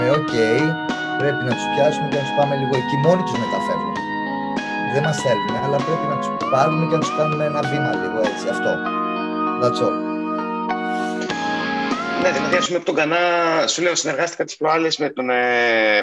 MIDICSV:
0, 0, Header, 1, 7, 480
1, 0, Start_track
1, 0, Key_signature, -6, "minor"
1, 0, Tempo, 612245
1, 1179, Time_signature, 4, 2, 24, 8
1, 9925, End_track
2, 0, Start_track
2, 0, Title_t, "Pedal steel guitar"
2, 0, Program_c, 0, 26
2, 0, Note_on_c, 0, 77, 90
2, 111, Note_on_c, 0, 75, 73
2, 114, Note_off_c, 0, 77, 0
2, 228, Note_on_c, 0, 78, 83
2, 229, Note_off_c, 0, 75, 0
2, 702, Note_off_c, 0, 78, 0
2, 711, Note_on_c, 0, 78, 83
2, 1189, Note_off_c, 0, 78, 0
2, 1193, Note_on_c, 0, 80, 91
2, 1662, Note_off_c, 0, 80, 0
2, 1671, Note_on_c, 0, 80, 92
2, 2149, Note_off_c, 0, 80, 0
2, 2152, Note_on_c, 0, 82, 90
2, 2625, Note_off_c, 0, 82, 0
2, 2628, Note_on_c, 0, 83, 88
2, 3108, Note_off_c, 0, 83, 0
2, 3111, Note_on_c, 0, 82, 93
2, 3591, Note_off_c, 0, 82, 0
2, 3594, Note_on_c, 0, 80, 88
2, 3953, Note_on_c, 0, 78, 84
2, 3957, Note_off_c, 0, 80, 0
2, 4070, Note_off_c, 0, 78, 0
2, 4075, Note_on_c, 0, 83, 89
2, 4559, Note_on_c, 0, 73, 81
2, 4561, Note_off_c, 0, 83, 0
2, 5038, Note_on_c, 0, 75, 90
2, 5044, Note_off_c, 0, 73, 0
2, 5477, Note_off_c, 0, 75, 0
2, 5516, Note_on_c, 0, 75, 91
2, 5956, Note_off_c, 0, 75, 0
2, 5994, Note_on_c, 0, 78, 95
2, 6481, Note_off_c, 0, 78, 0
2, 6481, Note_on_c, 0, 80, 84
2, 6594, Note_off_c, 0, 80, 0
2, 6600, Note_on_c, 0, 78, 84
2, 6948, Note_on_c, 0, 75, 79
2, 6960, Note_off_c, 0, 78, 0
2, 8352, Note_off_c, 0, 75, 0
2, 8393, Note_on_c, 0, 78, 90
2, 8867, Note_on_c, 0, 80, 110
2, 8880, Note_off_c, 0, 78, 0
2, 9312, Note_off_c, 0, 80, 0
2, 9346, Note_on_c, 0, 77, 102
2, 9826, Note_on_c, 0, 75, 101
2, 9837, Note_off_c, 0, 77, 0
2, 9925, Note_off_c, 0, 75, 0
2, 9925, End_track
3, 0, Start_track
3, 0, Title_t, "Clean electric guitar"
3, 0, Program_c, 1, 27
3, 0, Note_on_c, 1, 63, 70
3, 461, Note_off_c, 1, 63, 0
3, 462, Note_on_c, 1, 70, 67
3, 701, Note_off_c, 1, 70, 0
3, 704, Note_on_c, 1, 66, 79
3, 933, Note_off_c, 1, 66, 0
3, 943, Note_on_c, 1, 66, 67
3, 1181, Note_off_c, 1, 66, 0
3, 1184, Note_on_c, 1, 63, 84
3, 1421, Note_off_c, 1, 63, 0
3, 1424, Note_on_c, 1, 61, 64
3, 1659, Note_off_c, 1, 61, 0
3, 1662, Note_on_c, 1, 63, 70
3, 1901, Note_off_c, 1, 63, 0
3, 1904, Note_on_c, 1, 59, 68
3, 2382, Note_off_c, 1, 59, 0
3, 2383, Note_on_c, 1, 66, 67
3, 2619, Note_off_c, 1, 66, 0
3, 2622, Note_on_c, 1, 65, 78
3, 2855, Note_off_c, 1, 65, 0
3, 2864, Note_on_c, 1, 65, 69
3, 3101, Note_on_c, 1, 63, 83
3, 3102, Note_off_c, 1, 65, 0
3, 3339, Note_off_c, 1, 63, 0
3, 3342, Note_on_c, 1, 61, 65
3, 3578, Note_off_c, 1, 61, 0
3, 3581, Note_on_c, 1, 63, 75
3, 3818, Note_off_c, 1, 63, 0
3, 3821, Note_on_c, 1, 59, 75
3, 4300, Note_off_c, 1, 59, 0
3, 4302, Note_on_c, 1, 66, 62
3, 4539, Note_off_c, 1, 66, 0
3, 4542, Note_on_c, 1, 65, 77
3, 4773, Note_off_c, 1, 65, 0
3, 4782, Note_on_c, 1, 65, 68
3, 5013, Note_off_c, 1, 65, 0
3, 5023, Note_on_c, 1, 65, 89
3, 5261, Note_off_c, 1, 65, 0
3, 5263, Note_on_c, 1, 63, 69
3, 5501, Note_off_c, 1, 63, 0
3, 5503, Note_on_c, 1, 66, 78
3, 5741, Note_off_c, 1, 66, 0
3, 5742, Note_on_c, 1, 63, 68
3, 6221, Note_off_c, 1, 63, 0
3, 6222, Note_on_c, 1, 70, 68
3, 6461, Note_off_c, 1, 70, 0
3, 6464, Note_on_c, 1, 66, 76
3, 6694, Note_off_c, 1, 66, 0
3, 6704, Note_on_c, 1, 66, 68
3, 6938, Note_off_c, 1, 66, 0
3, 6941, Note_on_c, 1, 65, 82
3, 7180, Note_off_c, 1, 65, 0
3, 7184, Note_on_c, 1, 63, 74
3, 7422, Note_off_c, 1, 63, 0
3, 7423, Note_on_c, 1, 66, 74
3, 7661, Note_off_c, 1, 66, 0
3, 7662, Note_on_c, 1, 63, 66
3, 8141, Note_off_c, 1, 63, 0
3, 8141, Note_on_c, 1, 70, 66
3, 8378, Note_off_c, 1, 70, 0
3, 8381, Note_on_c, 1, 66, 71
3, 8612, Note_off_c, 1, 66, 0
3, 8621, Note_on_c, 1, 66, 66
3, 8860, Note_off_c, 1, 66, 0
3, 8863, Note_on_c, 1, 63, 90
3, 9097, Note_off_c, 1, 63, 0
3, 9101, Note_on_c, 1, 61, 77
3, 9340, Note_off_c, 1, 61, 0
3, 9340, Note_on_c, 1, 65, 81
3, 9580, Note_off_c, 1, 65, 0
3, 9582, Note_on_c, 1, 61, 80
3, 9925, Note_off_c, 1, 61, 0
3, 9925, End_track
4, 0, Start_track
4, 0, Title_t, "Overdriven electric guitar"
4, 0, Program_c, 2, 29
4, 8851, Note_on_c, 2, 46, 68
4, 8859, Note_on_c, 2, 53, 84
4, 8866, Note_on_c, 2, 56, 78
4, 8872, Note_on_c, 2, 61, 84
4, 8878, Note_on_c, 2, 65, 81
4, 9081, Note_off_c, 2, 65, 0
4, 9090, Note_on_c, 2, 65, 58
4, 9095, Note_off_c, 2, 46, 0
4, 9099, Note_off_c, 2, 53, 0
4, 9102, Note_off_c, 2, 61, 0
4, 9103, Note_off_c, 2, 56, 0
4, 9111, Note_on_c, 2, 61, 54
4, 9127, Note_on_c, 2, 56, 44
4, 9333, Note_on_c, 2, 46, 75
4, 9335, Note_off_c, 2, 65, 0
4, 9337, Note_off_c, 2, 56, 0
4, 9342, Note_on_c, 2, 53, 73
4, 9343, Note_off_c, 2, 61, 0
4, 9346, Note_on_c, 2, 56, 84
4, 9353, Note_on_c, 2, 61, 76
4, 9360, Note_on_c, 2, 65, 87
4, 9561, Note_off_c, 2, 65, 0
4, 9571, Note_on_c, 2, 65, 57
4, 9576, Note_off_c, 2, 46, 0
4, 9581, Note_off_c, 2, 53, 0
4, 9582, Note_off_c, 2, 61, 0
4, 9583, Note_off_c, 2, 56, 0
4, 9591, Note_on_c, 2, 61, 48
4, 9610, Note_on_c, 2, 56, 41
4, 9811, Note_on_c, 2, 53, 65
4, 9815, Note_off_c, 2, 65, 0
4, 9816, Note_off_c, 2, 56, 0
4, 9825, Note_off_c, 2, 61, 0
4, 9825, Note_on_c, 2, 56, 70
4, 9837, Note_on_c, 2, 61, 66
4, 9849, Note_on_c, 2, 65, 78
4, 9925, Note_off_c, 2, 53, 0
4, 9925, Note_off_c, 2, 56, 0
4, 9925, Note_off_c, 2, 61, 0
4, 9925, Note_off_c, 2, 65, 0
4, 9925, End_track
5, 0, Start_track
5, 0, Title_t, "Tonewheel organ"
5, 0, Program_c, 3, 16
5, 0, Note_on_c, 3, 51, 58
5, 0, Note_on_c, 3, 63, 64
5, 1151, Note_off_c, 3, 51, 0
5, 1151, Note_off_c, 3, 63, 0
5, 1175, Note_on_c, 3, 59, 63
5, 1177, Note_on_c, 3, 56, 55
5, 4986, Note_off_c, 3, 59, 0
5, 4987, Note_off_c, 3, 56, 0
5, 5019, Note_on_c, 3, 58, 55
5, 5019, Note_on_c, 3, 63, 65
5, 5020, Note_on_c, 3, 54, 59
5, 8828, Note_off_c, 3, 54, 0
5, 8828, Note_off_c, 3, 58, 0
5, 8828, Note_off_c, 3, 63, 0
5, 8856, Note_on_c, 3, 58, 58
5, 8858, Note_on_c, 3, 56, 65
5, 8858, Note_on_c, 3, 61, 70
5, 9925, Note_off_c, 3, 56, 0
5, 9925, Note_off_c, 3, 58, 0
5, 9925, Note_off_c, 3, 61, 0
5, 9925, End_track
6, 0, Start_track
6, 0, Title_t, "Sub bass"
6, 0, Program_c, 4, 38
6, 0, Note_on_c, 4, 27, 93
6, 189, Note_off_c, 4, 27, 0
6, 220, Note_on_c, 4, 27, 100
6, 431, Note_off_c, 4, 27, 0
6, 460, Note_on_c, 4, 30, 92
6, 671, Note_off_c, 4, 30, 0
6, 697, Note_on_c, 4, 27, 95
6, 909, Note_off_c, 4, 27, 0
6, 941, Note_on_c, 4, 27, 85
6, 1151, Note_off_c, 4, 27, 0
6, 1182, Note_on_c, 4, 32, 99
6, 1751, Note_off_c, 4, 32, 0
6, 1900, Note_on_c, 4, 32, 86
6, 2111, Note_off_c, 4, 32, 0
6, 2141, Note_on_c, 4, 32, 99
6, 2352, Note_off_c, 4, 32, 0
6, 2379, Note_on_c, 4, 34, 96
6, 2590, Note_off_c, 4, 34, 0
6, 2621, Note_on_c, 4, 32, 94
6, 2832, Note_off_c, 4, 32, 0
6, 2860, Note_on_c, 4, 32, 97
6, 3071, Note_off_c, 4, 32, 0
6, 3100, Note_on_c, 4, 32, 99
6, 3670, Note_off_c, 4, 32, 0
6, 3818, Note_on_c, 4, 32, 100
6, 4030, Note_off_c, 4, 32, 0
6, 4060, Note_on_c, 4, 32, 102
6, 4271, Note_off_c, 4, 32, 0
6, 4300, Note_on_c, 4, 35, 94
6, 4511, Note_off_c, 4, 35, 0
6, 4539, Note_on_c, 4, 32, 90
6, 4750, Note_off_c, 4, 32, 0
6, 4774, Note_on_c, 4, 32, 93
6, 4988, Note_off_c, 4, 32, 0
6, 5021, Note_on_c, 4, 27, 96
6, 5590, Note_off_c, 4, 27, 0
6, 5740, Note_on_c, 4, 27, 93
6, 5951, Note_off_c, 4, 27, 0
6, 5981, Note_on_c, 4, 27, 98
6, 6191, Note_off_c, 4, 27, 0
6, 6220, Note_on_c, 4, 30, 89
6, 6431, Note_off_c, 4, 30, 0
6, 6462, Note_on_c, 4, 27, 93
6, 6672, Note_off_c, 4, 27, 0
6, 6700, Note_on_c, 4, 27, 94
6, 6911, Note_off_c, 4, 27, 0
6, 8860, Note_on_c, 4, 34, 108
6, 9282, Note_off_c, 4, 34, 0
6, 9336, Note_on_c, 4, 34, 105
6, 9549, Note_off_c, 4, 34, 0
6, 9577, Note_on_c, 4, 37, 89
6, 9789, Note_off_c, 4, 37, 0
6, 9818, Note_on_c, 4, 34, 108
6, 9925, Note_off_c, 4, 34, 0
6, 9925, End_track
7, 0, Start_track
7, 0, Title_t, "Drums"
7, 219, Note_on_c, 9, 42, 70
7, 220, Note_on_c, 9, 36, 77
7, 298, Note_off_c, 9, 36, 0
7, 298, Note_off_c, 9, 42, 0
7, 459, Note_on_c, 9, 36, 82
7, 538, Note_off_c, 9, 36, 0
7, 697, Note_on_c, 9, 38, 101
7, 700, Note_on_c, 9, 42, 65
7, 776, Note_off_c, 9, 38, 0
7, 779, Note_off_c, 9, 42, 0
7, 942, Note_on_c, 9, 36, 81
7, 1020, Note_off_c, 9, 36, 0
7, 1181, Note_on_c, 9, 42, 70
7, 1182, Note_on_c, 9, 36, 96
7, 1259, Note_off_c, 9, 42, 0
7, 1260, Note_off_c, 9, 36, 0
7, 1662, Note_on_c, 9, 38, 104
7, 1667, Note_on_c, 9, 42, 66
7, 1740, Note_off_c, 9, 38, 0
7, 1745, Note_off_c, 9, 42, 0
7, 1901, Note_on_c, 9, 36, 78
7, 1980, Note_off_c, 9, 36, 0
7, 2142, Note_on_c, 9, 36, 72
7, 2142, Note_on_c, 9, 42, 69
7, 2220, Note_off_c, 9, 36, 0
7, 2221, Note_off_c, 9, 42, 0
7, 2380, Note_on_c, 9, 36, 80
7, 2459, Note_off_c, 9, 36, 0
7, 2619, Note_on_c, 9, 38, 98
7, 2622, Note_on_c, 9, 42, 64
7, 2698, Note_off_c, 9, 38, 0
7, 2700, Note_off_c, 9, 42, 0
7, 3102, Note_on_c, 9, 36, 94
7, 3102, Note_on_c, 9, 42, 66
7, 3180, Note_off_c, 9, 36, 0
7, 3180, Note_off_c, 9, 42, 0
7, 3579, Note_on_c, 9, 38, 108
7, 3584, Note_on_c, 9, 42, 62
7, 3657, Note_off_c, 9, 38, 0
7, 3662, Note_off_c, 9, 42, 0
7, 4060, Note_on_c, 9, 42, 70
7, 4062, Note_on_c, 9, 36, 76
7, 4138, Note_off_c, 9, 42, 0
7, 4140, Note_off_c, 9, 36, 0
7, 4301, Note_on_c, 9, 36, 81
7, 4380, Note_off_c, 9, 36, 0
7, 4539, Note_on_c, 9, 38, 98
7, 4541, Note_on_c, 9, 42, 64
7, 4617, Note_off_c, 9, 38, 0
7, 4620, Note_off_c, 9, 42, 0
7, 5022, Note_on_c, 9, 42, 69
7, 5023, Note_on_c, 9, 36, 99
7, 5100, Note_off_c, 9, 42, 0
7, 5101, Note_off_c, 9, 36, 0
7, 5501, Note_on_c, 9, 38, 105
7, 5506, Note_on_c, 9, 42, 65
7, 5580, Note_off_c, 9, 38, 0
7, 5584, Note_off_c, 9, 42, 0
7, 5742, Note_on_c, 9, 36, 78
7, 5820, Note_off_c, 9, 36, 0
7, 5982, Note_on_c, 9, 36, 77
7, 5982, Note_on_c, 9, 42, 73
7, 6060, Note_off_c, 9, 36, 0
7, 6060, Note_off_c, 9, 42, 0
7, 6220, Note_on_c, 9, 36, 80
7, 6299, Note_off_c, 9, 36, 0
7, 6459, Note_on_c, 9, 38, 96
7, 6462, Note_on_c, 9, 42, 66
7, 6537, Note_off_c, 9, 38, 0
7, 6540, Note_off_c, 9, 42, 0
7, 8858, Note_on_c, 9, 49, 99
7, 8860, Note_on_c, 9, 36, 102
7, 8936, Note_off_c, 9, 49, 0
7, 8938, Note_off_c, 9, 36, 0
7, 9338, Note_on_c, 9, 38, 116
7, 9338, Note_on_c, 9, 54, 62
7, 9343, Note_on_c, 9, 51, 60
7, 9416, Note_off_c, 9, 54, 0
7, 9417, Note_off_c, 9, 38, 0
7, 9421, Note_off_c, 9, 51, 0
7, 9578, Note_on_c, 9, 36, 89
7, 9657, Note_off_c, 9, 36, 0
7, 9817, Note_on_c, 9, 51, 63
7, 9819, Note_on_c, 9, 36, 87
7, 9896, Note_off_c, 9, 51, 0
7, 9898, Note_off_c, 9, 36, 0
7, 9925, End_track
0, 0, End_of_file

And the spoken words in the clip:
Ok, okay, πρέπει να τους πιάσουμε και να τους πάμε λίγο εκεί. Μόνοι τους μετά φεύγουν. Δεν μας θέλουν, αλλά πρέπει να τους πάρουμε και να τους κάνουμε ένα βήμα λίγο έτσι. Αυτό. That's all. Ναι, δηλαδή, ας πούμε, από τον Κανά, σου λέω, συνεργάστηκα τις προάλλες με τον, ε,